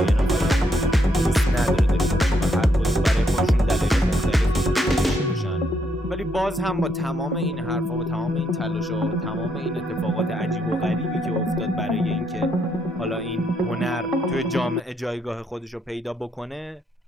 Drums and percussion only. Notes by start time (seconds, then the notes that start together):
0.08 kick, closed hi-hat
0.19 closed hi-hat
0.30 open hi-hat
0.40 open hi-hat
0.51 kick, clap, closed hi-hat
0.61 closed hi-hat
0.72 open hi-hat
0.83 closed hi-hat
0.93 kick, clap, closed hi-hat
1.04 closed hi-hat
1.15 open hi-hat
1.25 closed hi-hat
1.36 kick, clap, closed hi-hat
1.47 closed hi-hat
1.57 open hi-hat
1.68 closed hi-hat
1.78 kick, closed hi-hat
1.89 closed hi-hat
2.00 open hi-hat
2.10 closed hi-hat
2.21 kick, clap, closed hi-hat
2.32 closed hi-hat
2.42 open hi-hat
2.53 closed hi-hat
2.64 kick, closed hi-hat
2.74 closed hi-hat
2.85 open hi-hat
2.95 closed hi-hat
3.06 kick, clap, closed hi-hat
3.17 closed hi-hat
3.27 open hi-hat
3.38 closed hi-hat
3.49 kick, closed hi-hat
3.59 closed hi-hat
3.70 open hi-hat
3.81 open hi-hat
3.91 kick, clap, closed hi-hat
4.02 closed hi-hat
4.12 open hi-hat
4.23 closed hi-hat
4.34 kick, clap, closed hi-hat
4.44 closed hi-hat
4.55 open hi-hat
4.66 closed hi-hat
4.76 snare, clap, closed hi-hat
4.87 snare, closed hi-hat
4.98 open hi-hat
5.05 snare, closed hi-hat